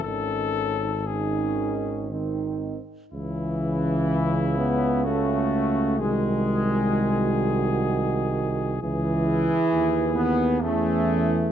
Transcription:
<<
  \new Staff \with { instrumentName = "Cornet" } { \time 3/4 \key cis \minor \tempo 4 = 63 a'4 gis'4 r4 | e'2 fis'4 | gis'2. | gis'2 gis'4 | }
  \new Staff \with { instrumentName = "French horn section" } { \time 3/4 \key cis \minor dis'4 dis'4 dis'8 r8 | cis'2. | fis'2. | e'2 cis'4 | }
  \new Staff \with { instrumentName = "Trombone section" } { \time 3/4 \key cis \minor cis'4 cis'4 bis8 r8 | e4. b8 a4 | gis2~ gis8 r8 | e4. b8 a4 | }
  \new Staff \with { instrumentName = "Euphonium" } { \clef bass \time 3/4 \key cis \minor dis8 r8 dis4 dis8 r8 | cis2. | dis2. | e2 e4 | }
  \new Staff \with { instrumentName = "Tuba" } { \clef bass \time 3/4 \key cis \minor gis,,2~ gis,,8 r8 | cis,2. | bis,,2. | cis,4 dis,4 e,4 | }
>>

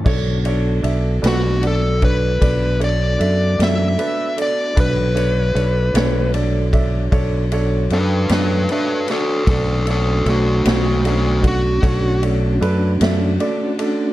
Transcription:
<<
  \new Staff \with { instrumentName = "Upright piano" } { \time 12/8 \key b \minor \tempo 4. = 51 <d' a' cis''>8 <d' a' cis''>8 <d' a' e''>8 <d' a' b'>8 <d' a' d''>8 <d' a' cis''>8 <d' a' d''>8 <d' a' cis''>8 <d' a' e''>8 <d' a' d''>8 <d' a' b'>8 <d' a' d''>8 | <d' a' b'>8 <d' a' cis''>8 <d' a' cis''>8 <d' a' cis''>8 <d' a' d''>8 <d' a' e''>8 <d' a' cis''>8 <d' a' cis''>8 <d' a' cis''>8 <d' a' cis''>8 <d' a' e''>8 <d' a' cis''>8 | <d' a' d''>8 <d' a' cis''>8 <d' a' cis''>8 <d' a' cis''>8 <d' a' cis''>8 <d' a' d''>8 <d' a' cis''>8 <d' a' cis''>8 <d' a' b'>8 <d' a' e''>8 <d' a' d''>8 <d' a' d''>8 | }
  \new Staff \with { instrumentName = "Lead electric guitar" } { \time 12/8 \key b \minor r4. fis'8 a'8 b'4 d''4 e''4 d''8 | b'2 r2 <d' b'>8 <d' b'>8 <d' b'>8 <fis' a'>8 | <fis' a'>8 <fis' a'>8 <a fis'>8 <a fis'>8 <a fis'>8 fis'4 r2 r8 | }
  \new Staff \with { instrumentName = "Tonewheel organ" } { \time 12/8 \key b \minor <b d' fis' a'>1. | <d' fis' a' cis''>1. | <a cis' d' fis'>1. | }
  \new Staff \with { instrumentName = "Fingered electric bass" } { \clef bass \time 12/8 \key b \minor b,,4 b,,8 b,,4. b,,4 fis,8 fis,8 r4 | b,,4 b,,8 b,,4. b,,4 fis,8 fis,8 r4 | b,,4 b,,8 b,,4. b,,4 fis,8 fis,8 r4 | }
  \new DrumStaff \with { instrumentName = "Drums" } \drummode { \time 12/8 <cymc bd>8 cymr8 cymr8 <cymr sn>8 cymr8 <bd cymr>8 <bd cymr sn>8 cymr8 cymr8 <cymr sn>8 cymr8 cymr8 | <bd cymr>8 cymr8 cymr8 <cymr sn>8 cymr8 <bd cymr>8 <bd cymr>8 cymr8 cymr8 <cymr sn>8 cymr8 <cymr sn>8 | <bd cymr>8 cymr8 cymr8 <cymr sn>8 cymr8 <bd cymr>8 <bd cymr>8 cymr8 cymr8 <cymr sn>8 cymr8 cymr8 | }
>>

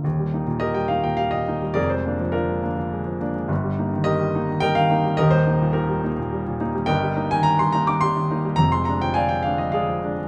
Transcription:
<<
  \new Staff \with { instrumentName = "Grand piano" } { \time 3/4 \key ees \major \tempo 4 = 105 r4 <g' bes' ees''>16 g''16 f''16 g''16 f''16 ees''8. | <aes' bes' d''>16 c''8. <d' f' bes'>4. r8 | r4 <g' bes' ees''>4 <bes' ees'' g''>16 f''8. | <g' bes' ees''>16 c''8. <ees' g' bes'>4. r8 |
<bes' ees'' g''>8. aes''16 bes''16 c'''16 bes''16 d'''16 c'''4 | bes''16 c'''16 bes''16 g''16 <d'' f'' aes''>16 g''16 f''16 ees''16 <aes' d'' f''>4 | }
  \new Staff \with { instrumentName = "Grand piano" } { \clef bass \time 3/4 \key ees \major <ees,, ees,>16 g16 <bes ees'>16 bes,8 g16 <bes ees'>16 bes,16 g16 bes,16 <bes ees'>16 g16 | <f,, f,>16 aes16 <bes d'>16 f8 aes16 <bes d'>16 f16 aes16 f16 <bes d'>16 aes16 | <g,, g,>16 g16 <bes ees'>16 ees8 g16 <bes ees'>16 ees16 g16 ees16 <bes ees'>16 g16 | <ees,, ees,>16 g16 <bes ees'>16 bes,8 g16 <bes ees'>16 bes,16 g16 bes,16 <bes ees'>16 g16 |
<g,, g,>16 g16 <bes ees'>16 ees8 g16 <bes ees'>16 ees16 g16 ees16 <bes ees'>16 g16 | <f,, f,>16 aes16 <aes d'>16 f8 aes16 <aes d'>16 f16 aes16 f16 <aes d'>16 aes16 | }
>>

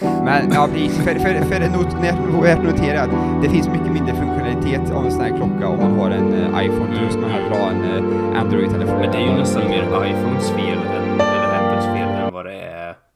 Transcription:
<<
  \new Staff \with { instrumentName = "Grand piano" } { \time 4/4 \key e \phrygian \tempo 4 = 78 r1 | r1 | r1 | r2 r8 d''4. | }
  \new Staff \with { instrumentName = "Nylon-string guitar" } { \time 4/4 \key e \phrygian <e fis'>8 g8 d'8 fis'8 d'8 fis'8 g8 d'8 | <e fis'>8 g8 d'8 fis'8 d'8 fis'8 g8 g8 | <g a'>8 bes8 f'8 g'16 a'16 f'8 a'8 bes8 f'8 | <g a'>8 bes8 f'8 a'8 f'8 a'8 bes8 f'8 | }
  \new Staff \with { instrumentName = "Tine electric piano" } { \time 4/4 \key e \phrygian << { r1 | r1 | r1 | r2 r8 a''16 g''16 f''16 d''8. | } \\ { <g b d' e' fis'>1 | <g b d' e' fis'>2.~ <g b d' e' fis'>8 <g bes d' f' a'>8~ | <g bes d' f' a'>2.~ <g bes d' f' a'>8 <g bes d' f' b' c''>8~ | <g bes d' f' b' c''>2.~ <g bes d' f' b' c''>8 r8 | } >> }
  \new Staff \with { instrumentName = "Analog synth pad" } { \clef bass \time 4/4 \key e \phrygian << { fis'1~ | fis'2.~ fis'8 a'8~ | a'2.~ a'8 g'8~ | g'1 | } \\ { <e, d g>1~ | <e, d g>2.~ <e, d g>8 <g, f bes>8~ | <g, f bes>1~ | <g, f bes>1 | } >> }
>>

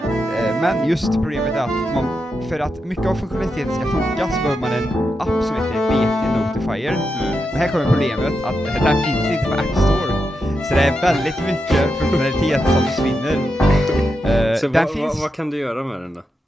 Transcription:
<<
  \new Staff \with { instrumentName = "Violin" } { \time 3/4 \key a \minor \tempo 4 = 186 e''2~ e''8 r8 | r4 d''8 e''8 f''8 e''8 | b'4 r2 | r4 a'8 b'8 c''8 g''8 |
fis''8 e''8 fis''8 gis''8 a''8. r16 | r4 a'4 b'8 a'8~ | a'2 r4 | \key c \major g''4~ \tuplet 3/2 { g''8 e''4~ e''4 d''8~ } |
d''4 c''4. f''8 | \tuplet 3/2 { a''4 f''8~ f''8 e''4 } d''8 c''8 | d''2 r8 e''8~ | \tuplet 3/2 { e''4 f''8~ f''8 g''4 } e''4 |
c''2~ c''8 e''8 | \tuplet 3/2 { g''4 e''8 } d''4 c''8 b'8~ | b'2 r4 | }
  \new Staff \with { instrumentName = "Bandoneon" } { \time 3/4 \key a \minor e'2~ e'8 r8 | r4 d'8 e'8 f'8 e'8 | b4 r2 | r4 a8 b8 c'8 g'8 |
fis'8 e'8 fis'8 gis'8 a'8. r16 | r4 a4 b8 a8~ | a2 r4 | \key c \major r2. |
r2. | r2. | r2. | r2. |
r2. | r2. | r2. | }
  \new Staff \with { instrumentName = "String section" } { \time 3/4 \key a \minor r2. | r2. | r2. | r2. |
r2. | r2. | r2. | \key c \major r2. |
r2. | r2. | r2. | <d' e' g'>8 r8 <d' e' g'>8 r8 <d' e' g'>8 r8 |
<a c' g'>8 r8 <a c' g'>8 r8 <a c' g'>8 r8 | <a f' g'>8 r8 <a f' g'>8 r8 <a f' g'>8 r8 | <b d' g'>8 r8 <b d' g'>8 r8 <b d' g'>8 r8 | }
  \new Staff \with { instrumentName = "Grand piano" } { \clef bass \time 3/4 \key a \minor <b,, b, e a b a'>8 r8 <b,, b, e a b a'>8 r8 <b,, b, e a b a'>8 r8 | <a,, a, e a b a'>8 r8 <e,, e, e a b a'>8 r8 <a,, a, e a b a'>8 r32 cis,32 d,32 dis,32 | <e, e gis b gis'>8 r8 <b,, b, e gis b gis'>8 r8 <e, e gis b gis'>8 r8 | <a,, a, e a c' g'>8 r8 <e,, e, e a c' g'>8 r8 <a,, a, e a c' g'>8 r32 gis,,32 a,,32 bes,,32 |
<b,, b, dis a b fis'>8 r8 <fis,, fis, dis a b fis'>8 r8 <b,, b, dis a b fis'>8 r32 cis,32 d,32 dis,32 | <e, e a c' a'>8 r8 <e, e a c' a'>8 r8 <e, e gis b gis'>8 r8 | <a,, a, e a c' g'>8 r8 <e,, e, e a c' g'>8 r8 <a,, a, e a c' g'>8 r8 | \key c \major <c, c e c' d' g'>8 r8 <g,, g, e c' d' g'>8 r8 <c, c e c' d' g'>8 r8 |
<f, f a c' a'>8 r8 <c, c f a c' a'>8 r8 <f, f a c' a'>8 r32 b,,32 c,32 des,32 | <d, d f d' e' a'>8 r8 <a,, a, f d' e' a'>8 r8 <d, d f d' e' a'>8 r32 e,32 f,32 fis,32 | <g,, g, f c' d' g'>8 r8 <g,, g, e b d' g'>8 r8 <d, d e b d' g'>8 r8 | <e, e b d' g'>8 r8 <b,, b, e b d' g'>8 r8 <e, e b d' g'>8 r8 |
<e, e a c' g'>8 r8 <e, e a c' g'>8 r8 <e, e a c' g'>8 r32 d,32 ees,32 e,32 | <f, f a c' g'>8 r8 <c, c f a c' g'>8 r8 <f, f a c' g'>8 r8 | <g,, g, d g b g'>8 r8 <d, d g b g'>8 r8 <g,, g, d g b g'>8 r8 | }
  \new Staff \with { instrumentName = "Upright bass" } { \clef bass \time 3/4 \key a \minor b,,16. r8 r32 b,,16. r8 r32 b,,16. r8 r32 | a,,16. r8 r32 e,,16. r8 r32 a,,16. r16 cis,32 d,32 dis,32 | e,16. r8 r32 b,,16. r8 r32 e,16. r8 r32 | a,,16. r8 r32 e,,16. r8 r32 a,,16. r16 gis,,32 a,,32 bes,,32 |
b,,16. r8 r32 fis,,16. r8 r32 b,,16. r16 cis,32 d,32 dis,32 | e,16. r8 r32 e,16. r8 r32 e,16. r8 r32 | a,,16. r8 r32 e,,16. r8 r32 a,,16. r8 r32 | \key c \major c,16. r8 r32 g,,16. r8 r32 c,16. r8 r32 |
f,16. r8 r32 c,16. r8 r32 f,16. r16 b,,32 c,32 des,32 | d,16. r8 r32 a,,16. r8 r32 d,16. r16 e,,32 f,,32 fis,,32 | g,,16. r8 r32 g,,16. r8 r32 d,16. r8 r32 | e,16. r8 r32 b,,16. r8 r32 e,16. r8 r32 |
e,16. r8 r32 e,16. r8 r32 e,16. r16 d,32 ees,32 e,32 | f,16. r8 r32 c,16. r8 r32 f,16. r8 r32 | g,,16. r8 r32 d,16. r8 r32 g,,16. r8 r32 | }
>>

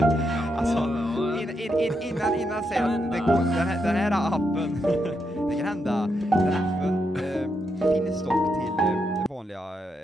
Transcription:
\new Staff \with { instrumentName = "Felt piano" } { \time 6/8 \key ees \minor \tempo 4. = 39 << { f''4. ees''8 aes''8 ges''8 | f''4. d''4. | ges''4. ees''8 bes''8 aes''8 | } \\ { ees,8 bes8 ges'8 bes'8 ges'8 bes8 | f,8 aes8 d'8 bes'8 d'8 aes8 | ges,8 ges8 ees'8 bes'8 ees'8 ges8 | } >> }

